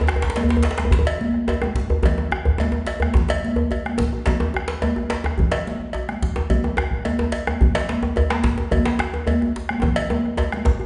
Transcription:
0.01 djembe bass
0.08 bombo rim, djembe slap, djembe tone
0.16 djembe bass
0.21 bombo low, djembe slap
0.30 djembe slap
0.36 cowbell, djembe slap, high conga
0.44 djembe bass
0.49 bombo rim, djembe slap, djembe tone, high conga
0.57 djembe bass
0.63 cowbell, djembe slap
0.71 djembe slap
0.78 bombo rim, djembe slap, high conga
0.85 djembe bass
0.91 bombo low, djembe slap, high conga, djembe bass, low conga
0.99 djembe bass
1.05 cowbell, djembe tone
1.21 high conga
1.34 bombo rim
1.47 bombo rim, cowbell, djembe tone
1.62 bombo rim, djembe tone, high conga
1.75 bombo low, djembe slap, high conga
1.90 bombo rim, djembe tone, djembe bass
2.03 bombo rim, cowbell, djembe tone, high conga, djembe bass, low conga
2.18 bombo rim, djembe tone
2.32 bombo rim, djembe tone
2.45 bombo rim, bombo low, djembe bass
2.58 cowbell, djembe tone, high conga
2.72 djembe tone
2.73 djembe tone
2.87 bombo rim, cowbell, djembe slap
3.00 bombo rim, high conga, djembe bass
3.14 bombo low, djembe tone, djembe bass, low conga
3.29 bombo rim, cowbell, djembe tone
3.43 djembe slap, high conga
3.56 djembe slap, high conga, djembe bass
3.71 cowbell, djembe tone
3.86 bombo rim, high conga
3.98 bombo low, djembe slap, djembe tone
4.13 djembe tone
4.26 cowbell, djembe slap, high conga, djembe bass, low conga
4.40 bombo rim, djembe tone
4.54 bombo rim, djembe tone
4.68 djembe slap
4.82 cowbell, djembe tone, high conga
4.96 bombo rim, djembe slap, djembe tone, high conga
5.10 cowbell, djembe slap
5.24 bombo rim, djembe tone
5.38 bombo low, djembe bass, low conga
5.51 bombo rim, cowbell, djembe slap, djembe tone
5.66 bombo rim, djembe slap, high conga
5.81 djembe slap, high conga
5.93 cowbell, djembe tone
6.09 bombo rim, high conga
6.22 bombo low, djembe slap
6.36 djembe tone
6.50 cowbell, high conga, djembe bass, low conga
6.64 bombo rim, djembe tone
6.77 bombo rim, djembe tone
6.91 bombo low, djembe slap
7.05 cowbell, high conga, djembe tone
7.19 bombo rim, djembe slap, djembe tone, high conga
7.32 cowbell, djembe slap
7.47 bombo rim, djembe tone, high conga
7.61 bombo low, djembe bass, low conga
7.75 bombo rim, cowbell, djembe slap, djembe tone
7.89 bombo rim, djembe slap, high conga
8.03 djembe slap, djembe tone, high conga
8.16 cowbell, djembe tone, djembe bass
8.30 bombo rim, djembe slap, high conga
8.44 bombo low, djembe slap
8.58 djembe tone
8.71 cowbell, high conga, djembe bass, low conga
8.73 djembe bass
8.85 djembe slap
8.99 bombo rim, djembe slap, djembe tone
9.14 djembe slap, djembe tone
9.27 cowbell, high conga, djembe bass
9.41 bombo rim, djembe slap, high conga, djembe tone
9.56 djembe slap
9.69 bombo rim, high conga
9.82 bombo rim, bombo low, djembe slap, djembe tone, low conga, djembe bass
9.96 cowbell, djembe tone
10.10 bombo rim, djembe tone, high conga
10.25 bombo rim, djembe slap, high conga
10.37 cowbell, djembe slap, djembe tone
10.52 bombo rim, high conga
10.65 bombo rim, bombo low, djembe slap, djembe tone
10.79 bombo rim, djembe slap, djembe tone

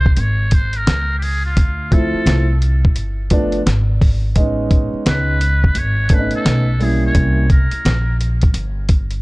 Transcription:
Already playing: C2 C5
0.06 kick
0.14 G#1 C5, closed hi-hat
0.20 C#5
0.51 C5, kick, closed hi-hat
0.73 A#4, closed hi-hat
0.87 C#2, snare, closed hi-hat
1.19 G4, open hi-hat
1.23 G#4
1.46 F4
1.57 D2, kick, closed hi-hat
1.91 F3 A3 C4 E4 A4, kick, closed hi-hat
2.14 muted upright bass stroke
2.26 C2, snare, closed hi-hat
2.62 closed hi-hat
2.85 kick
2.96 G1, closed hi-hat
3.30 F3 A3 B3 D4, kick, closed hi-hat
3.52 closed hi-hat
3.66 G#1, snare, closed hi-hat
4.01 kick, open hi-hat
4.35 A1 G#3 B3 C#4 D#4, kick, closed hi-hat
4.71 kick, closed hi-hat
4.93 muted upright bass stroke
5.06 C#2 B4, snare, closed hi-hat
5.41 closed hi-hat
5.64 kick
5.75 G#1 C#5, closed hi-hat
6.09 A3 B3 C#4 D4, kick, closed hi-hat
6.14 B4
6.19 D#4
6.31 muted upright bass stroke, closed hi-hat
6.35 A4
6.45 B1, snare, closed hi-hat
6.79 G3 A#3 C#4 E4 G#4, open hi-hat
7.06 C#5
7.14 C2 G3 A#3 C#4 E4, kick, closed hi-hat
7.50 A#4, kick, closed hi-hat
7.71 muted upright bass stroke, closed hi-hat
7.85 A#1, snare, closed hi-hat
8.21 closed hi-hat
8.42 kick, closed hi-hat
8.54 G1, closed hi-hat
8.89 kick, closed hi-hat
9.11 closed hi-hat

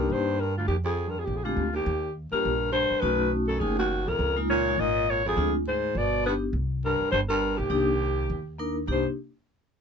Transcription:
Already playing: G2 A#3 D4 D#4 G4 A#4
0.10 G2 C5
0.40 G2 A#4
0.57 D2 F4
0.67 D#2 F2 G4
0.84 F2 G#4
1.08 G2 A#4
1.19 F2 G#4
1.24 A#1 D#2 G4
1.34 F2 G#4
1.43 D2 G#3 C4 D4 F4 G4
1.56 D2
1.73 D#2 G4
1.86 D#2
2.31 G2 A#3 D4 F4 G4 A#4, muted upright bass stroke
2.45 A#1
2.71 G2 C5
2.91 muted upright bass stroke
3.00 B1 F#2 A3 C#4 D#4 F#4 B4
3.48 F#2 A4
3.59 F#1 D#2 A3 C#4 D#4 F4 G#4
3.78 D#2 F#4
4.06 C2 F2 A#4
4.19 C#2
4.36 G#3 A#3 D#4 F4
4.50 A#2 C#5
4.67 G#3 A#3 D#4 F4
4.78 G#1 A#2 D#5
5.08 A#2 C#5
5.25 F2 G#4
5.36 D2 G#3 C4 D4 F4
5.67 G#2 C5
5.95 G1 B2 D5
6.24 B3 D4 D#4 G4 B4
6.28 G2
6.53 C2
6.85 G2 A#4
7.01 muted upright bass stroke
7.11 G1 G2 C5
7.28 G2 A#4
7.57 B1 D#2 G4
7.70 C2 A#3 D4 D#4 G4
8.30 D#2
8.58 A#3 D4 D#4 A#4
8.87 C2 G2 A#3 D4 D#4 G4 C5

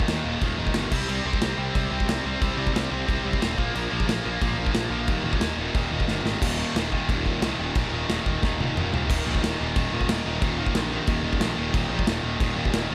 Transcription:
0.08 D#2 A#2 D#3, snare, crash
0.25 D#1 D#2 A#2 D#3
0.41 D#1 D#2 A#2 D#3, kick, crash
0.58 D#1 D#2 A#2 D#3
0.67 kick
0.74 G1 D#2 A#2 D#3, snare, crash
0.92 C2 C3 G3 C4, kick, crash
1.09 C2 C3 G3 C4, crash
1.25 C2 C3 G3 C4
1.33 kick
1.42 C2 C3 G3 C4, snare, crash
1.57 C2 C3 G3 C4
1.75 C2 C3 G3 C4, kick, crash
1.91 C2 C3 G3 C4
2.00 kick
2.08 C2 C3 G3 C4, snare, crash
2.25 C2 C3 G3 C4
2.41 C2 C3 G3 C4, kick, crash
2.57 C2 C3 G3 C4
2.67 kick
2.73 C2 C3 G3 C4, snare, crash
2.91 C2 C3 G3 C4
3.07 C2 C3 G3 C4, kick, crash
3.24 C2 C3 G3 C4
3.33 kick
3.40 D#1 C3 G3 C4, snare, crash
3.57 A#1 A#2 F3 A#3, kick
3.75 A#1 A#2 F3 A#3, crash
3.90 A#1 A#2 F3 A#3
4.00 kick
4.07 A#1 A#2 F3 A#3, snare, crash
4.25 A#1 A#2 F3 A#3
4.42 A#1 A#2 F3 A#3, kick, crash
4.58 A#1 A#2 F3 A#3
4.66 kick
4.73 A#1 A#2 F3 A#3, snare, crash
4.89 A#1 A#2 F3 A#3
5.07 D#1 D#2 A#2 D#3, kick, crash
5.24 D#1 D#2 A#2 D#3
5.33 kick
5.40 D#2 A#2 D#3, snare, crash
5.56 D#1 D#2 A#2 D#3
5.74 D#1 D#2 A#2 D#3, kick, crash
5.91 D#1 D#2 A#2 D#3
6.00 kick
6.08 G1 D#2 A#2 D#3, snare
6.24 G#1 D#2 A#2 D#3, snare
6.42 D#1 D#2 A#2 D#3, kick, crash
6.58 D#2 A#2 D#3
6.75 D#1 D#2 A#2 D#3, snare, crash
6.92 D#2 A#2 D#3, kick
7.09 D#1 D#2 A#2 D#3, kick, crash
7.26 D#2 A#2 D#3, kick
7.41 C2 D#2 A#2 D#3, snare, crash
7.59 D#1 D#2 A#2 D#3
7.75 A#1 D#2 A#2 D#3, kick, crash
7.92 D#1 D#2 A#2 D#3
8.09 D#1 D#2 A#2 D#3, snare, crash
8.26 D#1 D#2 A#2 D#3, kick
8.43 D#1 D#2 A#2 D#3, kick, snare
8.58 D#1 D#2 A#2 D#3, high tom
8.75 D#1 D#2 A#2 D#3, mid tom
8.92 C2 D#2 A#2 D#3, floor tom
9.09 D#1 D#2 A#2 D#3, kick, crash
9.26 A#1 D#2 A#2 D#3
9.35 kick
9.42 D#1 D#2 A#2 D#3, snare, crash
9.59 D#1 D#2 A#2 D#3
9.75 D#1 D#2 A#2 D#3, kick, crash
9.92 D#1 D#2 A#2 D#3
10.01 kick
10.09 D#1 D#2 A#2 D#3, snare, crash
10.26 D#1 D#2 A#2 D#3
10.42 D#1 D#2 A#2 D#3, kick, crash
10.59 D#2 A#2 D#3
10.66 kick
10.75 A#1 D#2 A#2 D#3, snare, crash
10.91 D#2 A#2 D#3
11.07 D#1 D#2 A#2 D#3, kick, crash
11.23 D#1 D#2 A#2 D#3
11.33 kick
11.40 A#1 D#2 A#2 D#3, snare, crash
11.56 D#1 D#2 A#2 D#3
11.73 D#1 D#2 A#2 D#3, kick, crash
11.90 A#1 D#2 A#2 D#3
11.99 kick
12.06 D#1 D#2 A#2 D#3, snare, crash
12.23 D#1 D#2 A#2 D#3
12.39 D#1 D#2 A#2 D#3, kick, crash
12.56 D#1 D#2 A#2 D#3
12.65 kick
12.73 D#1 D#2 A#2 D#3, snare, crash
12.90 D#1 A#2 D#3

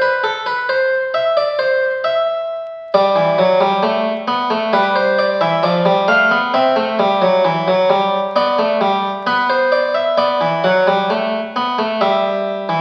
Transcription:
0.02 B4
0.24 A4
0.46 B4
0.69 C5
1.14 E5
1.37 D5
1.59 C5
2.04 E5
2.94 G3 D5
3.16 E3
3.38 F#3
3.61 G3
3.83 A3
4.28 B3
4.50 A3
4.73 G3 B4
4.96 C5
5.19 D5
5.41 E3 E5
5.63 F3 D5
5.85 G3
6.08 A3 F5
6.31 B3
6.54 C4 E5
6.76 A3
6.99 G3
7.22 F#3
7.45 E3
7.68 F#3
7.90 G3
8.36 B3 D5
8.59 A3
8.81 G3
9.27 B3 B4
9.50 C5
9.72 D5
9.94 E5
10.18 B3 D5
10.41 E3
10.64 F#3 F#5
10.87 G3
11.10 A3
11.56 B3
11.79 A3
12.01 G3 E5
12.69 E3

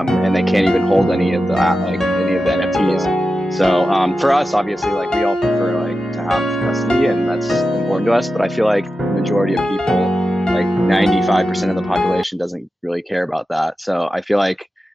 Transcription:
Already playing: C#3 F3 B3 D#4 D#5
0.08 F#2 F#3 A#3 F#4 F#5
0.59 F#5
0.67 F4 F5
0.98 F#2 F3 A#3
1.56 D#4 D#5
2.00 C#4 C#5
2.46 C#4 C#5
2.75 D#3 F#3 C#4 G#4 G#5
3.04 F#4 F#5
3.64 F4 F5
4.82 G#4 G#5
5.12 F4 F5
5.42 A#2 G#3 C#4 D#4 D#5
6.31 C#4 C#5
6.61 A#2 G#3 C#4
6.90 F4 F5
7.50 C#3 F3 B3 D#4 D#5
8.99 C#3 F3 B3
9.57 G#4 G#5
9.79 F5
9.87 F#2 F#3 A#3 F#4 F#5
10.47 F4 F5
10.77 F#2 F3 A#3
11.06 F#4 F#5
11.96 G#4 G#5

